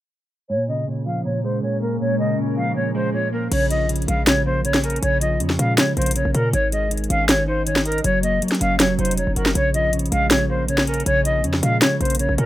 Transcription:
0.50 A#2 G#3 C#4 A#4 C#5
0.68 C#3 D#5
0.87 A#2
1.06 F3 F5
1.25 A#2 C#5
1.44 G#3 C5
1.63 A#2 C#5
1.82 A#3 A#4
2.01 A#2 C#5
2.19 C#3 D#5
2.38 A#2
2.57 F3 F5
2.76 A#2 C#5
2.95 G#3 C5
3.14 A#2 C#5
3.33 A#3 A#4
3.52 A#1 C#3 C#5, closed hi-hat, crash
3.70 F3 D#5, closed hi-hat
3.89 C#3, closed hi-hat
3.96 closed hi-hat
4.02 closed hi-hat
4.08 A#1 G#3 F5, closed hi-hat
4.27 C#3 C#5, snare, closed hi-hat
4.46 A#3 C5
4.65 C#3 C#5, closed hi-hat
4.74 snare
4.84 C#4 A#4, closed hi-hat
4.90 closed hi-hat
4.96 closed hi-hat
5.02 A#1 C#3 C#5, closed hi-hat
5.21 F3 D#5, closed hi-hat
5.40 F2 C#3, closed hi-hat
5.50 snare
5.59 A#2 G#3 F5, closed hi-hat
5.78 C#3 C#5, snare, closed hi-hat
5.97 A#1 A#3 C5, closed hi-hat
6.02 closed hi-hat
6.06 closed hi-hat
6.11 closed hi-hat
6.16 C#3 C#5, closed hi-hat
6.25 A#1
6.34 A#2 C#4 A#4, closed hi-hat
6.53 G#1 D#3 C#5, closed hi-hat
6.72 G#3 D#5, closed hi-hat
6.91 D#3, closed hi-hat
6.97 closed hi-hat
7.04 closed hi-hat
7.10 G#1 C#4 F5, closed hi-hat
7.29 D#3 C#5, snare, closed hi-hat
7.48 D#4 C5
7.67 D#3 C#5, closed hi-hat
7.76 snare
7.85 A#4 D#5, closed hi-hat
7.92 closed hi-hat
7.98 closed hi-hat
8.04 F#1 F#3 C#5, closed hi-hat
8.23 A#3 D#5, closed hi-hat
8.42 F#3, closed hi-hat
8.48 snare, closed hi-hat
8.55 closed hi-hat
8.61 F#1 C#4 F5, closed hi-hat
8.80 F#3 C#5, snare, closed hi-hat
8.99 F1 D#4 C5, closed hi-hat
9.05 closed hi-hat
9.11 closed hi-hat
9.17 F#3 C#5, closed hi-hat
9.27 F#1
9.36 F#1 F#4 A#4, closed hi-hat
9.46 snare
9.55 A#1 C#3 C#5, closed hi-hat
9.74 F3 D#5, closed hi-hat
9.93 C#3, closed hi-hat
9.99 closed hi-hat
10.06 closed hi-hat
10.12 A#1 G#3 F5, closed hi-hat
10.31 C#3 C#5, snare, closed hi-hat
10.50 A#3 C5
10.68 C#3 C#5, closed hi-hat
10.78 snare
10.87 C#4 A#4, closed hi-hat
10.94 closed hi-hat
11.00 closed hi-hat
11.06 A#1 C#3 C#5, closed hi-hat
11.25 F3 D#5, closed hi-hat
11.44 F2 C#3, closed hi-hat
11.54 snare
11.63 A#2 G#3 F5, closed hi-hat
11.82 C#3 C#5, snare, closed hi-hat
12.01 A#1 A#3 C5, closed hi-hat
12.05 closed hi-hat
12.10 closed hi-hat
12.15 closed hi-hat
12.19 C#3 C#5, closed hi-hat
12.29 A#1
12.38 A#2 C#4 A#4, closed hi-hat

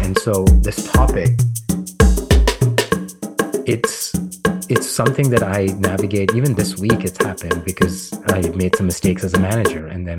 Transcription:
0.03 shaker
0.16 cross-stick, shaker
0.34 shaker
0.47 kick, low conga, shaker
0.64 shaker
0.78 open hi-hat, low bongo, shaker
0.94 kick, cross-stick, low bongo, shaker
1.08 high bongo, shaker
1.25 mid tom, shaker
1.39 mid tom, shaker
1.56 shaker
1.69 low conga, shaker
1.87 shaker
2.00 kick, cross-stick, open hi-hat, low bongo, low conga, shaker
2.17 high bongo, shaker
2.31 kick, snare, high bongo, shaker
2.48 snare, shaker
2.61 mid tom, high bongo, shaker
2.78 snare, shaker
2.92 cross-stick, low conga, shaker
3.09 shaker
3.23 low bongo, shaker
3.39 cross-stick, low bongo, shaker
3.53 high bongo, shaker
3.71 shaker
3.84 cross-stick, shaker
4.01 shaker
4.14 low conga, shaker
4.32 shaker
4.45 cross-stick, low bongo, low conga, shaker
4.62 shaker
4.76 cross-stick, high bongo, shaker
4.93 shaker
5.06 cross-stick, high bongo, shaker
5.24 shaker
5.37 cross-stick, low conga, shaker
5.54 shaker
5.68 low bongo, shaker
5.84 cross-stick, low bongo, shaker
5.98 high bongo, shaker
6.16 shaker
6.29 cross-stick, shaker
6.45 shaker
6.59 low conga, shaker
6.77 shaker
6.90 cross-stick, low bongo, low conga, shaker
7.07 shaker
7.20 cross-stick, high bongo, shaker
7.38 shaker
7.51 cross-stick, high bongo, shaker
7.68 shaker
7.82 cross-stick, low conga, shaker
7.98 shaker
8.12 low bongo, shaker
8.28 cross-stick, low bongo, shaker
8.43 high bongo, shaker
8.60 shaker
8.73 cross-stick, shaker
8.90 shaker
9.04 low conga, shaker
9.21 shaker
9.34 cross-stick, low bongo, low conga, shaker
9.51 shaker
9.65 cross-stick, high bongo, shaker

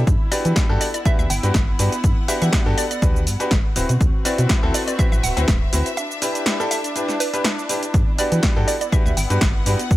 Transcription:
Already playing: D4 E4 E5
0.07 G2 B3, kick, closed hi-hat, shaker
0.31 D4 F#4 G4 B4 D5, open hi-hat, shaker
0.45 E3, closed hi-hat, shaker
0.56 kick, snare, closed hi-hat, shaker
0.69 G2 D4 F#4 G4 A4
0.81 D5, open hi-hat, shaker
0.92 D5 F#5, closed hi-hat, shaker
1.05 D4 F#4 G4 B4 E5, kick, closed hi-hat, shaker
1.19 D2 E5, shaker
1.30 G1 G5, open hi-hat, shaker
1.43 G2 D4 F#4 G4 B4, closed hi-hat, shaker
1.54 G1, kick, snare, closed hi-hat, shaker
1.79 G2 D4 F#4 G4 B4, open hi-hat, shaker
1.92 closed hi-hat, shaker
2.04 G2, kick, closed hi-hat, shaker
2.28 D4 F#4 G4 B4 E5, open hi-hat, shaker
2.42 E3 E5, closed hi-hat, shaker
2.53 kick, snare, closed hi-hat, shaker
2.66 G2 D4 F#4 G4 A4
2.78 D5, open hi-hat, shaker
2.91 D5, closed hi-hat, shaker
3.02 D2 D4 F#4 G4 B4, kick, closed hi-hat, shaker
3.16 shaker
3.27 G2, open hi-hat, shaker
3.40 D4 F#4 G4 B4, closed hi-hat, shaker
3.51 G1, kick, snare, closed hi-hat, shaker
3.76 D1 C4 E4 F#4 B4, open hi-hat, shaker
3.83 F#4
3.89 B2, closed hi-hat, shaker
4.00 D2 B4, kick, closed hi-hat, shaker
4.25 C4 E4 F#4 B4 D5, open hi-hat, shaker
4.35 B2 E5, closed hi-hat
4.39 shaker
4.49 kick, snare, closed hi-hat, shaker
4.63 D2 C4 E4 F#4 A4
4.74 D5, open hi-hat, shaker
4.87 D5, closed hi-hat, shaker
4.99 C4 E4 F#4 B4 E5, kick, closed hi-hat, shaker
5.12 A1 E5, shaker
5.23 D1 F#5, open hi-hat, shaker
5.37 D2 C4 E4 F#4 B4 F#5, closed hi-hat, shaker
5.48 D1, kick, snare, closed hi-hat, shaker
5.73 D2 C4 E4 F#4 B4, open hi-hat, shaker
5.86 closed hi-hat, shaker
5.97 D4 E5, closed hi-hat, shaker
6.11 E4, shaker
6.22 D4 E4 G4 B4, open hi-hat, shaker
6.35 closed hi-hat, shaker
6.46 snare, closed hi-hat, shaker
6.60 D4 E4 G4 A4, shaker
6.71 E5, open hi-hat, shaker
6.84 closed hi-hat, shaker
6.96 D4 E4 G4 B4, closed hi-hat, shaker
7.08 snare, shaker
7.20 B4, open hi-hat, shaker
7.33 D4 E4 G4 B4, closed hi-hat, shaker
7.44 snare, closed hi-hat, shaker
7.59 shaker
7.69 D4 E4 G4 B4, open hi-hat, shaker
7.83 closed hi-hat, shaker
7.94 G2 B3, kick, closed hi-hat, shaker
8.18 D4 F#4 G4 B4 D5, open hi-hat, shaker
8.32 E3, closed hi-hat, shaker
8.43 F#5, kick, snare, closed hi-hat, shaker
8.56 G2 D4 F#4 G4 A4
8.68 D5, open hi-hat, shaker
8.81 D5, closed hi-hat, shaker
8.92 D4 F#4 G4 B4 E5, kick, closed hi-hat, shaker
9.06 D2 E5, shaker
9.17 G1 G5, open hi-hat, shaker
9.30 G2 D4 F#4 G4 B4, closed hi-hat, shaker
9.41 G1, kick, snare, closed hi-hat, shaker
9.66 G2 D4 F#4 G4 B4, open hi-hat, shaker
9.79 closed hi-hat, shaker
9.91 G2, kick, closed hi-hat, shaker

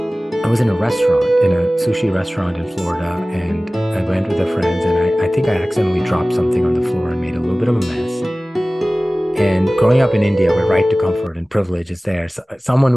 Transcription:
Already playing: E3 A3 E4 G#4
0.12 D4
0.32 A4
0.68 D4
0.90 B4
1.21 B4
1.47 E3
1.81 D4
2.07 D4
2.38 D4
2.63 F#4
2.78 A4
2.93 A4
3.17 F#3
3.48 G#3
3.73 A2 E4
4.06 B3
4.30 G#4
4.62 A4
4.88 E4
5.18 E4
5.44 G#4
5.76 F#4
5.98 B2 F#3 B3 D4
6.31 D4
6.55 D4
6.86 B3
7.10 D4
7.43 F#4
7.66 A3
7.81 B3
7.97 F#4
8.22 E3 E4
8.55 F#4
8.81 G#4
9.37 A4
9.67 B4
9.91 C#5
10.24 B4
10.48 A2 A4
11.06 E4

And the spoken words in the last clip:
I was in a restaurant, in a sushi restaurant in Florida, and I went with a friends, and I, I think I accidentally dropped something on the floor and made a little bit of a mess. And growing up in India, where right to comfort and privilege is there, so someone